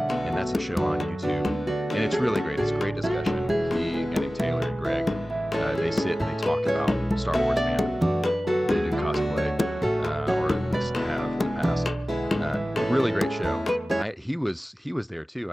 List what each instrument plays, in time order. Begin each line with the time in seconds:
Already playing: upright bass B1, grand piano D3 D5, nylon-string guitar F#5
0.09 steel-string acoustic guitar B2 D3 A3 B3 F#4, high bongo, high conga
0.32 grand piano F#3 F#4 A4, high bongo, high conga
0.54 steel-string acoustic guitar D3 A3 B3 F#4, high bongo, high conga
0.76 upright bass F#2, grand piano D3 D4 D5, steel-string acoustic guitar D3 A3 B3 F#4, high bongo, high conga
1.00 grand piano F#3 F#4 A4, muted steel-string acoustic guitar stroke, high bongo, high conga
1.23 grand piano D3 D4 D5, steel-string acoustic guitar D3 A3 B3 F#4, high bongo, high conga
1.45 upright bass D2, steel-string acoustic guitar D3 A3 B3 F#4, high bongo, low bongo, high conga
1.67 grand piano D3 D4 D5, nylon-string guitar F#4, high conga
1.90 grand piano D3 D4 D5, steel-string acoustic guitar D3 A3 C#4 F#4, high bongo, high conga
2.12 grand piano F#3 F#4 A4, nylon-string guitar A4, high conga
2.35 steel-string acoustic guitar D3 A3 C#4 F#4, grand piano F#3 F#4 A4, high bongo, high conga
2.57 upright bass A1, grand piano D3 D4 D5, steel-string acoustic guitar A3 C#4 F#4, nylon-string guitar A4
2.81 muted steel-string acoustic guitar stroke, high bongo, high conga
3.03 grand piano F#3 F#4 A4, steel-string acoustic guitar A3 C#4 F#4, nylon-string guitar F#4, high conga
3.26 upright bass E1, steel-string acoustic guitar D3 A3 C#4 F#4, grand piano F#3 F#4 A4, high bongo, low bongo, high conga
3.48 grand piano E3 E4 E5, nylon-string guitar G#4, high conga
3.71 steel-string acoustic guitar B2 D3 G#3 B3 E4, high bongo, high conga
3.94 grand piano G#3 G#4 B4, high bongo, high conga
4.16 steel-string acoustic guitar D3 G#3 B3 E4, high bongo, high conga
4.39 upright bass B1, steel-string acoustic guitar D3 G#3 B3 E4, grand piano E3 E4 E5, high bongo, high conga
4.62 grand piano G#3 G#4 B4, muted steel-string acoustic guitar stroke, high bongo, high conga
4.85 steel-string acoustic guitar D3 G#3 B3 E4, grand piano E3 E4 E5, high bongo, high conga
5.07 upright bass A1, steel-string acoustic guitar D3 G#3 B3 E4, high bongo, low bongo, high conga
5.30 grand piano E3 E4 E5, high conga
5.52 steel-string acoustic guitar E3 G#3 C#4 E4, grand piano E3 E4 E5, nylon-string guitar A4, high bongo, high conga
5.75 nylon-string guitar A4, high bongo, high conga
5.97 steel-string acoustic guitar E3 G#3 C#4 E4, grand piano G#3 G#4 G#5, high bongo, high conga
6.20 upright bass A2, steel-string acoustic guitar G#3 C#4 E4, grand piano A3 A4 A5, high bongo, high conga
6.43 nylon-string guitar B4, muted steel-string acoustic guitar stroke, high bongo, high conga
6.65 grand piano G#3 G#4 G#5, steel-string acoustic guitar G#3 C#4 E4, nylon-string guitar C#5, high conga
6.88 upright bass B1, steel-string acoustic guitar E3 G#3 C#4 E4, high bongo, low bongo, high conga
7.11 grand piano A4 A5, high bongo, high conga
7.33 steel-string acoustic guitar B2 D3 A3 B3 F#4, nylon-string guitar E5, high bongo, high conga
7.56 grand piano D4 D5 D6, nylon-string guitar D5, high bongo, high conga
7.79 steel-string acoustic guitar D3 A3 B3 F#4, grand piano F#3 F#4 F#5, high bongo, high conga
8.01 upright bass F#2, steel-string acoustic guitar D3 A3 B3 F#4, grand piano D4 D5 D6, high bongo, high conga, low conga
8.24 nylon-string guitar B4, muted steel-string acoustic guitar stroke, high bongo, high conga
8.47 steel-string acoustic guitar D3 A3 B3 F#4, grand piano F#3 F#4 F#5, nylon-string guitar A4, high conga
8.69 upright bass D2, steel-string acoustic guitar D3 A3 B3 F#4, nylon-string guitar G#4, high bongo, low bongo, high conga
8.91 grand piano D3 D4 D5, nylon-string guitar F#4, high bongo, high conga
9.14 steel-string acoustic guitar D3 A3 F#4, grand piano D3 D5, high bongo, high conga
9.37 nylon-string guitar C#5, high bongo, high conga
9.59 steel-string acoustic guitar D3 A3 C#4 F#4, grand piano F#3 F#4 F#5, nylon-string guitar C#5, high bongo, high conga
9.82 upright bass A1, grand piano A3 A4 A5, steel-string acoustic guitar A3 C#4 F#4, nylon-string guitar A4, high bongo, high conga
10.04 muted steel-string acoustic guitar stroke, high bongo, high conga
10.27 grand piano F#3 F#4 F#5, steel-string acoustic guitar A3 C#4 F#4, nylon-string guitar C#5, high conga
10.49 upright bass E1, steel-string acoustic guitar D3 A3 C#4 F#4, high bongo, low bongo, high conga
10.72 grand piano B3 B4 B5, nylon-string guitar D5, high bongo, high conga
10.95 steel-string acoustic guitar B2 D3 G#3 B3 E4, high bongo, high conga
11.18 grand piano D4 D5 D6, high bongo, high conga
11.40 steel-string acoustic guitar D3 G#3 B3 E4, grand piano G#3 G#4 G#5, high bongo, high conga
11.62 upright bass B1, steel-string acoustic guitar D3 G#3 B3 E4, grand piano D4 D5 D6, high bongo, high conga, low conga
11.86 muted steel-string acoustic guitar stroke, high bongo, high conga
12.08 steel-string acoustic guitar D3 G#3 B3 E4, grand piano G#3 G#4 G#5, high conga
12.31 upright bass A1, steel-string acoustic guitar D3 G#3 B3 E4, high bongo, low bongo, high conga
12.54 grand piano E3 E4 E5, high bongo, high conga
12.76 steel-string acoustic guitar E3 G#3 C#4 E4, grand piano E3 E4 E5, nylon-string guitar A4, high bongo, high conga
12.99 nylon-string guitar A4, high bongo, high conga
13.21 steel-string acoustic guitar E3 G#3 C#4 E4, grand piano G#3 G#4 G#5, high bongo, high conga
13.43 upright bass E2, steel-string acoustic guitar G#3 C#4 E4, grand piano A3 A4 A5, high bongo, high conga
13.66 nylon-string guitar B4, muted steel-string acoustic guitar stroke, high bongo, high conga
13.90 grand piano G#3 G#4 G#5, steel-string acoustic guitar G#3 C#4 E4, nylon-string guitar C#5, high conga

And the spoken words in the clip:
and that's a show on YouTube, and it's really great. It's great discussion. He, a guy named Taylor and Greg, uh, they sit and they talk about Star Wars fandom. They do cosplay, uh, or at least have in the past. Uh, really great show. I he was he was there too.